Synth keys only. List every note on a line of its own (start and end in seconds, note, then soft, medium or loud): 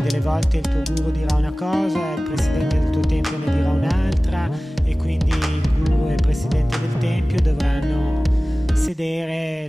2.33 5.80 C#3 medium
2.33 5.81 F#3 medium
2.40 5.83 A#3 medium
2.40 5.84 D#4 medium
5.82 8.88 C#3 medium
5.82 8.88 G#3 medium
5.88 8.88 A#3 medium
5.88 8.88 F4 medium